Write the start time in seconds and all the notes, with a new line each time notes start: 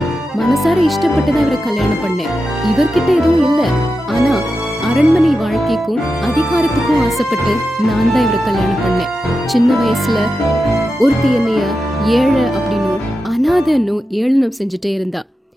Already playing: F1 F2 D3 F3 A#3 D4 F4 D5 A#5
0.29 C4 C5
0.38 G1 G2 D3 G3 B3 D4 G4 B4 B5
0.74 A3 A4
0.86 G3 G4
1.09 D2 D3 G3 B3 D4 G4
1.20 G3 G4
1.31 A1 A2 D#3 F3 A3 C4 D#4 F4 A4 C6
1.66 A#3 A#4
1.77 A1 A2 D#3 F3 A3 C4 D#4 F4 C5
2.00 A4 A5
2.23 A#1 A#2 D3 A#3 C4 D4 F4 F5 A#5
2.46 G4 G5
2.93 F1 F2 D3 A#3 C4 D4 F4 F5
3.17 E2 D3 E3 G#3 B3 D4 E4 E5 B5
3.39 D4 D5
3.62 B1 B2 D3 G#3 B3 D4 E4 F#4 F#5
3.98 E4 E5
4.07 A1 A2 C#3 E3 A3 C#4 E4 C#5 C#6
4.12 C#4 E4
4.45 A#3 A#4
4.56 A3 A4
4.78 E1 E2 C#3 E3 A3 C#4 E4
4.91 A3 A4
5.04 C#4 C#5
5.38 D4 D5
5.49 A1 A2 C#3 E3 A3 C#4 E4 E5
5.54 E4
5.95 D2 C3 D3 F3 A3 C4 D4 F4 F5 D6
6.00 D2 F4
6.33 A4 A5
6.68 A1 A2 C3 F3 A3 C4 D4 F4
6.80 A#4 A#5
6.91 A#1 A#2 C3 F3 A#3 C4 F4 C6
7.14 C5 C6
7.37 F1 F2 C3 F3 A#3 C4 F4
7.83 A1 A2 C3 F3 A3 D#4 F4 C5 A5 C6
7.87 D#4
8.07 A4 A5
8.54 A1 A2 C3 F3 A3 D#4 F4 G4 G5
8.77 A#1 A#2 C3 F3 A#3 C4 F4 F5 A#5
9.23 F1 F2 C3 F3 A#3 C4 F4
9.46 F1 G4 G5
9.53 E2
9.59 F2
9.65 F#2 D3
9.69 G1 G2 G3 B3 D4 E4 G4 E5 B5
9.92 F4 F5
10.39 D2 D3 G3 B3 E4 G4 E5
10.62 A1 A2 C#3 G3 A3 C#4 E4 G4 C6
10.87 D4 D5
11.09 E1 E2 C#3 G3 A3 C#4 E4 G4 C#5
11.33 C2
11.39 B1
11.44 C2 E4 E5
11.52 C#2 D3
11.56 D2 F3 A3 D4 E4 D5 A5
12.04 A5
12.26 A1 A2 D3 F3 A3 D4 E4
12.30 E4
12.51 G5
12.76 A5
12.98 A1 A2 C#3 G3 A3 C#4 E4 G4
13.46 D2 D4 E4 F4 D5 A5